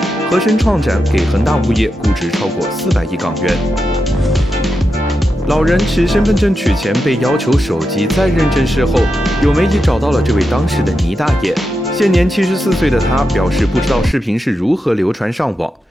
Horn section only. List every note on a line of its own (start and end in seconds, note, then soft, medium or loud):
0.00 0.16 A#3 medium
0.00 0.16 D4 medium
0.00 0.16 E4 medium
0.00 0.16 G4 loud
0.20 0.30 A#3 medium
0.20 0.30 D4 medium
0.20 0.30 E4 medium
0.20 0.30 G4 loud
0.31 0.43 A#3 medium
0.31 0.43 D4 medium
0.31 0.43 E4 medium
0.31 0.43 G4 loud
1.47 1.58 C4 medium
1.47 1.58 D4 medium
1.47 1.58 F4 medium
1.47 1.58 A4 medium
2.04 2.16 C4 medium
2.04 2.16 D4 medium
2.04 2.16 F4 medium
2.04 2.16 C5 medium
2.62 2.74 C4 medium
2.62 2.74 D4 medium
2.62 2.74 F4 medium
2.62 2.74 A4 medium
3.77 3.95 C4 loud
3.77 3.95 D4 medium
3.77 3.95 F4 medium
3.77 3.95 A4 loud
4.52 4.60 C4 medium
4.52 4.60 D4 medium
4.52 4.60 F4 medium
4.52 4.60 A4 loud
4.93 5.11 C4 loud
4.93 5.11 D4 medium
4.93 5.11 F4 medium
4.93 5.11 A4 loud
6.08 6.20 A#3 medium
6.08 6.20 D4 medium
6.08 6.20 E4 medium
6.08 6.20 G4 medium
6.66 6.78 A#3 medium
6.66 6.78 D4 medium
6.66 6.78 E4 medium
6.66 6.78 A4 medium
7.24 7.35 A#3 medium
7.24 7.35 D4 medium
7.24 7.35 E4 medium
7.24 7.35 G4 medium
8.39 8.57 A#3 loud
8.39 8.57 D4 medium
8.39 8.57 E4 medium
8.39 8.57 G4 loud
8.97 9.38 A#3 medium
8.97 9.38 D4 medium
8.97 9.38 E4 medium
8.97 9.38 G4 loud
9.42 9.53 A#3 medium
9.42 9.53 D4 medium
9.42 9.53 E4 medium
9.42 9.53 G4 loud
9.54 9.66 A#3 medium
9.54 9.66 D4 medium
9.54 9.66 E4 medium
9.54 9.66 G4 loud
10.70 10.81 C4 medium
10.70 10.81 D4 medium
10.70 10.81 F4 medium
10.70 10.81 A4 medium
11.27 11.39 C4 medium
11.27 11.39 D4 medium
11.27 11.39 F4 medium
11.27 11.39 C5 medium
11.85 11.97 C4 medium
11.85 11.97 D4 medium
11.85 11.97 F4 medium
11.85 11.97 A4 medium
13.00 13.18 C4 loud
13.00 13.18 D4 medium
13.00 13.18 F4 medium
13.00 13.18 A4 loud
13.75 13.83 C4 loud
13.75 13.83 D4 medium
13.75 13.83 F4 medium
13.75 13.83 A4 loud